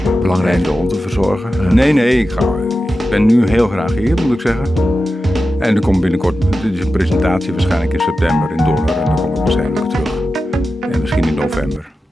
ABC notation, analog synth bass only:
X:1
M:4/4
L:1/16
Q:"Swing 16ths" 1/4=102
K:Abdor
V:1 name="Analog synth bass" clef=bass
A,,, z2 B,,, G,,,2 z A,,, z2 C,, C,, z2 A,,, =A,,, | A,,, z2 B,,, G,,,2 z A,,, z2 C,, C,, z2 A,,, _F,, | E,, z2 G,, D,,2 z E,, z2 G,, G,, z2 D,, _F,, | E,, z2 G,, D,,2 z E,, E, z E, E,, z E, z =A,,, |
A,,, z2 B,,, G,,,2 z A,,, z2 C,, C,, z2 A,,, =A,,, |]